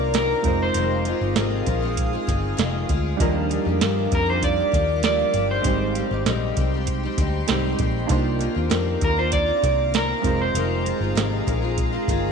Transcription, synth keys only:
Already playing: A#3 D4 D#4 F4 C5
0.43 G#3 C4 D#4 F4
0.47 C5
3.17 G3 D4 D#4 F4
3.22 A#4
5.62 G#3 C4 D#4
5.66 G4 C5
7.47 G#3 C4 D#4 G4 C5
8.07 A#3 D4 D#4 F4
8.12 C5
10.22 G#3 C4 D#4 F4
10.27 C5

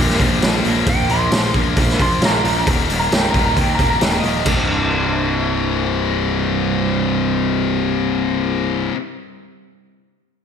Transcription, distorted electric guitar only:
Already playing: G2 D3 G3
0.19 G2 D3 G3
0.43 G2 D3 G3
0.65 G2 D3 G3
0.87 A#2 F3 A#3
1.09 A#2 F3 A#3
1.32 A#2 F3 A#3
1.56 A#2 F3 A#3
1.78 A#2 F3 A#3
1.99 A#2 F3 A#3
2.22 A#2 F3 A#3
2.44 A#2 F3 A#3
2.68 D#2 A#2 D#3
2.90 D#2 A#2 D#3
3.12 D#2 A#2 D#3
3.35 D#2 A#2 D#3
3.57 D#2 A#2 D#3
3.79 D#2 A#2 D#3
4.01 D#2 A#2 D#3
4.24 D#2 A#2 D#3
4.46 C2 G2 C3

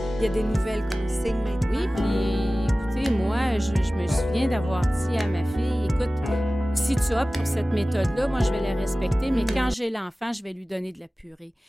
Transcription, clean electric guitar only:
Already playing: F#3
0.03 B3
0.20 E4
0.38 B3
0.55 A4
0.74 E4
0.90 F#3
1.10 B3
1.28 E4
1.46 B3
1.63 A4
1.80 E4
1.98 A3
2.15 C#4
2.34 G4
2.53 C#4
2.69 A#4
2.88 G4
3.05 A3
3.24 C#4
3.40 G4
3.59 C#4
3.75 A#4
3.93 G4
4.11 D3
4.28 B3
4.46 F#4
4.64 B3
4.83 A4
5.00 F#4
5.18 D3
5.36 B3
5.54 F#4
5.71 B3
5.89 A4
6.06 F#4
6.23 C#3
6.42 B3
6.61 E4
6.80 B3
6.97 G#4
7.15 E4
7.35 C#3
7.52 B3
7.71 E4
7.88 B3
8.04 G#4
8.23 E4
8.41 F#3
8.60 B3
8.77 E4
8.94 B3
9.12 A4
9.30 E4
9.49 F#3
9.67 B3

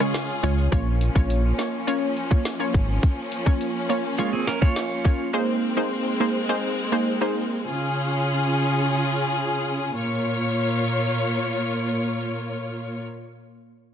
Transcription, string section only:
Already playing: C#3 C#4 F4 G#4
0.72 F3 A#3 C#4
5.34 G#3 C4
7.64 C#3 C#4 F4 G#4
9.95 A#2 A#3 F4 C#5

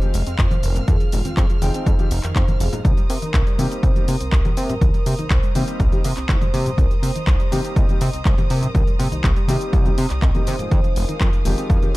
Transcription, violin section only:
Already playing: G#3 F5 F6
2.85 C5 A#5 D#6
10.72 G#3 F5

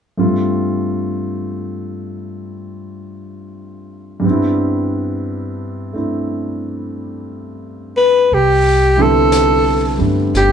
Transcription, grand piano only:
0.17 G2 G3 A3 C4 F4
4.20 G2 G3
4.24 B3 C4
4.30 D4 E4
5.93 A3 C4 D4 E4
8.97 D3 G3 B3 C4 E4
9.98 G3 A3 B3 D4

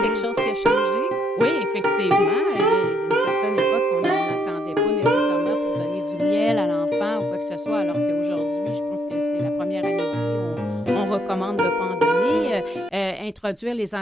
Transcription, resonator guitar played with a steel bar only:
Already playing: A#4
0.37 C5
0.66 C5
1.41 A#4
1.84 A#4
2.11 G#4
2.60 A#4
3.10 C5
3.58 C5
4.04 G4
4.77 G#4
5.06 C5
11.59 A#4
12.01 B4

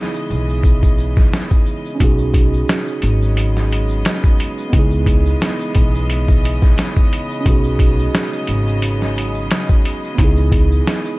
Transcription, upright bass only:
0.30 B1
2.01 B1
3.03 G#1
4.73 C#2
5.76 B1
7.46 B1
8.49 G#1
10.19 C#2

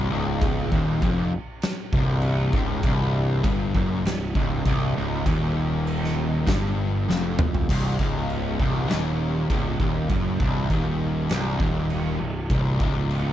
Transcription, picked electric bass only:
0.10 C#1
0.72 D#1
1.02 F1
1.93 C1
2.53 C#1
2.83 C1
3.44 G1
3.75 F#1
4.04 C1
4.35 C#1
4.66 C1
4.96 C#1
5.26 D#1
6.48 G1
7.09 F1
7.69 C1
7.99 C#1
8.60 C1
8.89 D#1
9.50 C#1
9.80 D#1
10.09 F#1
10.40 C1
10.70 D#1
11.30 C1
11.60 D#1
12.20 C1
12.50 C1
12.80 C#1

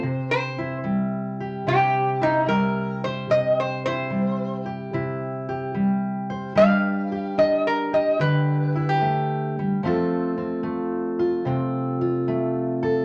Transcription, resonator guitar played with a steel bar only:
Already playing: C5
0.31 C5
1.68 G4
2.23 D#4
2.48 A#4
3.04 C5
3.31 D#5
3.60 C5
3.86 C5
6.57 F5
7.39 D#5
7.67 A#4
7.94 D#5
8.21 B4

